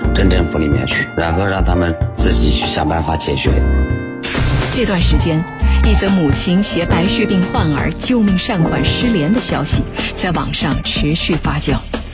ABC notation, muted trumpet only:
X:1
M:4/4
L:1/16
Q:"Swing 16ths" 1/4=70
K:Cdor
V:1 name="Muted trumpet"
f8- f2 z6 | c4 c3 B A2 B4 c2 | B4- B z d2 c6 z2 |]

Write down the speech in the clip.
镇政府里面去，然后让他们自己去想办法解决。这段时间，一则母亲携白血病患儿救命善款失联的消息在网上持续发酵。